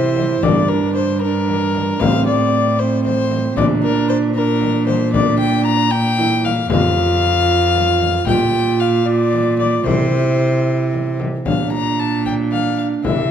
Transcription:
Already playing: C3 E4 C5
0.16 frame drum
0.43 G2 D4 D5, frame drum
0.69 A#4
0.95 C5
1.22 D4 A#4
1.48 frame drum
1.75 frame drum
2.00 A2 C4 F5, frame drum
2.26 D5
2.79 C4 C5
3.05 C5, frame drum
3.31 frame drum
3.57 A#2 D4 D5, frame drum
3.83 A#4
4.09 C5
4.35 D4 A#4
4.61 frame drum
4.87 C5, frame drum
5.13 D4 D5, frame drum
5.40 G5
5.66 A#5
5.91 G5
6.18 E4, frame drum
6.44 F5, frame drum
6.70 F2 F4 F5, frame drum
7.75 frame drum
8.00 frame drum
8.27 A#2 F4 G5, frame drum
8.80 F5
9.06 F4 D5
9.33 frame drum
9.59 D5, frame drum
9.86 C3 E4 C5, frame drum
10.93 frame drum
11.20 frame drum
11.46 A#2 D4 F5, frame drum
11.72 A#5
11.99 A5
12.26 G5, frame drum
12.52 F5, frame drum
12.78 F5
13.04 C3 E4 E5, frame drum

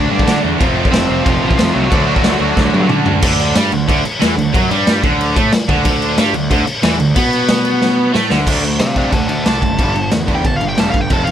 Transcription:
Already playing: D3 A3 D4 D5
0.10 G2 D3 A3 D4 F#4
0.19 kick
0.26 D3 A3 D4 F#4, snare, crash
0.43 E2 D3 A3 D4 F#4
0.59 F1 F2 C3 F3 A3 C4 F4, kick, crash
0.76 F3 A3 C4 F4
0.85 kick
0.92 F1 F3 A3 C4 F4 C5, snare, crash
1.09 F1 F3 A3 C4 F4
1.25 F1 F3 A3 C4 F4, kick, crash
1.42 A1 F3 A3 C4 F4
1.51 kick
1.57 F2 F3 A3 C4 F4, snare, crash
1.73 C2 F3 F#3 A3 C4 F4 F#4
1.89 D2 D3 A3 D4 F#4, kick, crash
2.07 D3 A3 D4 F#4
2.16 kick
2.23 D2 D3 A3 D4 F#4, snare, crash
2.39 D2 D3 A3 D4 F#4
2.56 D2 D3 A3 D4 F#4, kick, snare
2.73 G2 D3 A3 D4 F#4, high tom
2.89 D3 A3 D4 F#4, mid tom
3.05 D2 D3 A3 D4 F#4, floor tom
3.22 D2 D3, kick, crash
3.40 crash
3.55 G2 G3, snare, crash
3.72 D2 D3, crash
3.87 D2 D3, kick, crash
4.05 muted distorted electric guitar stroke, muted picked electric bass stroke, crash
4.19 E2 E3, snare, crash
4.36 D2 D3, crash
4.53 F#2 F#3, kick, crash
4.69 G2 G3, crash
4.87 snare, crash
5.03 D2 D3, kick, crash
5.21 crash
5.35 A2 A3, kick, crash
5.52 muted distorted electric guitar stroke, muted picked electric bass stroke, snare, crash
5.69 D2 D3, kick, crash
5.85 D2 D3, kick, crash
6.02 crash
6.17 G2 G3, snare, crash
6.34 D2 D3, crash
6.50 D2 D3, kick, crash
6.66 muted distorted electric guitar stroke, muted picked electric bass stroke, crash
6.82 E2 E3, snare, crash
6.98 D2 D3, crash
7.15 B2 B3, kick, crash
7.33 crash
7.48 snare, crash
7.65 crash
7.81 snare
8.13 A2 A3, snare
8.29 D2 D3, snare
8.47 D2 D3 A3 D4, kick, crash
8.63 D3 A3, crash
8.79 C3 D3 A3 D5 F5, snare, crash
8.96 D3 A3 D4 D5 F5, kick, crash
9.12 D2 D3 A3 F#5 A5, kick, crash
9.27 D2 D3 A3 F#5 A5, crash
9.45 C2 D3 A3 D4 A5, snare, crash
9.62 F#1 D3 A3, kick, crash
9.78 G1 G2 D3 G3, kick, crash
9.95 G2 D3, crash
10.11 E2 G2 D3, snare, crash
10.27 G2 D3 G3, kick, crash
10.35 G5
10.44 G1 G2 D3 A5, kick, crash
10.56 F5
10.61 G1 G2 D3, crash
10.68 G5
10.78 E1 G2 D3 G3 A5, snare, crash
10.90 F5, crash
10.94 G1 G2 D3, kick
11.01 G5
11.10 F1 F2 C3 F3 A5, kick, crash
11.24 F2 C3 F5, crash

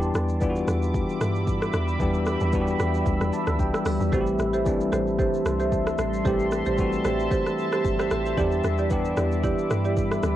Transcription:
Already playing: E2 E3 G3 B3 D4 G4 E5 B5 D6
0.02 shaker
0.14 E2, cross-stick, shaker
0.28 shaker
0.40 E3 G3 B3 D4 F4, kick, shaker
0.50 F#4
0.55 shaker
0.67 E2, cross-stick, shaker
0.82 shaker
0.94 kick, shaker
1.09 shaker
1.21 G2, cross-stick, shaker
1.35 shaker
1.47 kick, shaker
1.62 cross-stick, shaker
1.73 E2, cross-stick, shaker
1.88 shaker
1.99 E2 E3 G3 B3 D4 G4 E6, kick, shaker
2.14 shaker
2.26 cross-stick, shaker
2.41 E2, shaker
2.52 E3 G3 B3 D4 F#4, kick, shaker
2.62 G4
2.67 shaker
2.80 E2, cross-stick, shaker
2.94 shaker
3.06 D2, kick, shaker
3.21 E2, cross-stick, shaker
3.33 A5, shaker
3.47 D2, cross-stick, shaker
3.59 C2 G5, kick, shaker
3.74 cross-stick, shaker
3.86 D2 D5, cross-stick, open hi-hat, shaker
4.01 E2, shaker
4.12 A1 E3 G3 A3 C4 F#4 G4 A4 C5 A5 C6, kick, shaker
4.21 G4
4.27 shaker
4.39 A1, cross-stick, shaker
4.53 G4 A4 C5, shaker
4.64 E3 G3 A3 C4 D4, kick, shaker
4.80 shaker
4.92 A1 G4 A4 C5, cross-stick, shaker
5.07 shaker
5.19 G4 A4 C5, kick, shaker
5.34 shaker
5.45 C2, cross-stick, shaker
5.60 G4 A4 C5, shaker
5.72 kick, shaker
5.87 cross-stick, shaker
5.98 A1, cross-stick, shaker
6.13 shaker
6.24 A1 E3 G3 A3 C4 G4 A4 C5 A5, kick, shaker
6.39 shaker
6.51 cross-stick, shaker
6.66 A1 G4 A4 C5, shaker
6.77 E3 G3 A3 C4 F#4, kick, shaker
6.93 shaker
7.05 A1 G4 A4 C5, cross-stick, shaker
7.20 shaker
7.31 G4 A4 C5, kick, shaker
7.46 cross-stick, shaker
7.58 shaker
7.72 G4 A4 C5, cross-stick, shaker
7.85 G1, kick, shaker
7.99 G4 A4 C5, cross-stick, shaker
8.11 A1 C5 E5, cross-stick, shaker
8.26 A4 C5, shaker
8.36 E2 E3 G3 B3 D4 E4 G4 D5 B5 D6, kick, shaker
8.52 shaker
8.64 E2, cross-stick, shaker
8.78 E4 G4 D5, shaker
8.90 E3 G3 B3 D4 G4, kick, shaker
9.05 shaker
9.17 E2 E4 G4 D5, cross-stick, shaker
9.32 shaker
9.43 E4 G4 D5, kick, shaker
9.58 shaker
9.70 G2, cross-stick, shaker
9.84 E4 G4 D5, shaker
9.97 kick, shaker
10.11 cross-stick, shaker
10.23 D2, cross-stick, shaker

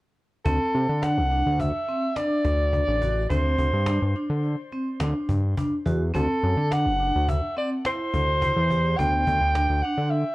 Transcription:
0.45 D2 C4 A4, cajon bass
0.74 C3, cajon slap
0.89 D3
1.03 D4 F#5, cajon slap
1.17 C2
1.31 D4, cajon slap
1.46 D2
1.60 E5, cajon bass
1.88 C4, cajon slap
2.16 D4 D5, cajon slap
2.45 D2, cajon bass, cajon slap
2.73 D4, cajon bass
2.88 A1
3.02 F#4, cajon bass
3.29 D2 C4 C5, cajon bass
3.58 D2, cajon bass
3.73 G2
3.86 D4, cajon slap
4.02 G2
4.15 D4, cajon slap
4.30 D3
4.44 cajon slap
4.72 C4, cajon slap
5.00 D2 D4, cajon slap
5.29 G2, cajon bass
5.57 D4, cajon bass
5.86 E2 F#4, cajon bass
6.14 D2 C4 A4, cajon bass
6.43 F#2, cajon slap
6.57 D3
6.71 D4 F#5, cajon slap
6.86 F#1
7.00 D4, cajon slap
7.15 D2
7.29 E5, cajon bass
7.57 C4 D5, cajon slap
7.85 E4 C5, cajon slap
8.14 D2, cajon bass
8.41 E4, cajon bass
8.56 E2
8.70 G4, cajon bass, cajon slap
8.98 D2 B3 G5, cajon bass
9.27 D2, cajon bass
9.41 D2
9.55 D4, cajon slap
9.69 D2
9.82 D4 F#5, cajon slap
9.98 D3
10.10 E5, cajon slap

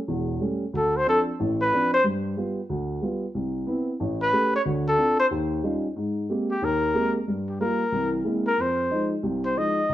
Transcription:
0.08 E1 E2
0.41 G3 A3 C#4
0.74 D2 A4
0.97 C5
1.06 F3 C4 D4 A4
1.40 A1 A2
1.62 B4
1.72 F3 C4 D4
1.94 C5
2.04 G2
2.37 G3 B3 F4
2.70 D2
3.02 G3 B3 F4
3.35 C2
3.67 B3 C4 E4
4.00 A1
4.22 B4
4.32 A3 C#4 G4
4.56 C#5
4.65 D2 D3
4.89 A4
4.98 C4 D4 F4
5.20 C5
5.31 D#2
5.63 G3 C#4 D#4 F4
5.96 G#2
6.29 G#3 A#3 C4 G4
6.51 G4
6.62 D#2 A#4
6.94 G#3 A#3 C4 G4
7.28 G2
7.49 G4
7.60 G3 A#3 F4 A#4
7.92 C2 E3
8.24 G#3 A#3 C4 E4
8.48 A#4
8.58 F2 C5
8.91 F3 G#3 D#4
9.23 C2 C3
9.45 C5
9.56 F3 G#3 D#4 D#5
9.89 C#2

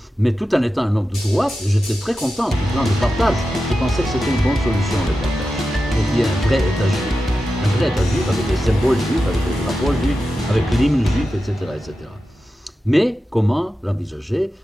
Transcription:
1.14 closed hi-hat
1.48 closed hi-hat
1.83 closed hi-hat
2.17 closed hi-hat
2.51 E1 E2 B2 E3, kick, crash
2.69 E1, crash
2.85 E1 E2 B2 E3, snare, crash
3.02 E1 E2 B2 E3 D#4 D#5, kick, crash
3.19 E1 E2 B2 E3 E4 E5, kick, crash
3.38 E1, crash
3.54 E1 E2 B2 E3, snare, crash
3.71 E1 E2 B2 E3 G#4 G#5, kick, crash
3.87 E1 E2 B2 E3 G#4 G#5, kick, crash
4.04 C#2 F#4 F#5, crash
4.22 E1 E2 B2 E3 E4 E5, snare, crash
4.38 E2 B2 E3, kick, crash
4.56 E1 E2 B2 E3, kick, crash
4.73 E1, crash
4.90 E1 E2 B2 E3, snare, crash
5.07 C#2 E2 B2 E3, kick, crash
5.23 D2 D3 A3 D4, kick, crash
5.40 D2, crash
5.57 D2 D3 A3 D4, snare, crash
5.74 D2 D3 A3 D4 D5, kick, crash
5.91 D2 D3 A3 D4 E4 E5, kick, crash
6.07 D2, crash
6.24 D2 D3 A3 D4, snare, crash
6.42 D2 D3 A3 D4 D#4 D#5, kick, crash
6.59 B1 B2 F#3 B3, kick, crash
6.76 A1, crash
6.93 B1 B2 F#3 B3, snare, crash
7.10 B2 F#3 B3, kick, crash
7.28 B1 B2 F#3 B3, kick, crash
7.46 B1, crash
7.63 B1 B2 F#3 B3, snare
7.80 B2 F#3 B3, floor tom
7.97 E1 E2 B2 E3, kick, crash
8.15 E1 E2 B2 E3, open hi-hat
8.32 E1 E2 B2 E3, snare, open hi-hat
8.49 E1 E2 B2 E3, kick, open hi-hat
8.66 E1 E2 B2 E3, kick, open hi-hat
8.82 E1 E2 B2 E3, open hi-hat
8.99 G#1 E2 B2 E3, snare, open hi-hat
9.18 G#1 E2 B2 E3, kick, open hi-hat
9.33 E1 E2 B2 E3, kick, open hi-hat
9.52 E1 E2 B2 E3, open hi-hat
9.69 E1 E2 B2 E3, snare, open hi-hat
9.85 E1 E2 B2 E3, kick, open hi-hat
10.02 E1 E2 B2 E3, kick, open hi-hat
10.19 E1 E2 B2 E3, open hi-hat
10.37 E1 E2 B2 E3, snare
10.53 E1 E2 B2 E3, floor tom
10.69 E1 E2 B2 E3, kick, snare
11.05 E1 E2 B2 E3, kick, crash

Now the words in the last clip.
Mais tout en étant un homme de droite, j'étais très content du plan de partage. Je pensais que c'était une bonne solution, le partage, pour qu'il y ait un vrai État juif. Un vrai État juif avec les symboles juifs, avec les drapeaux juifs, avec l'hymne juif, etc., etc. Mais comment l'envisager?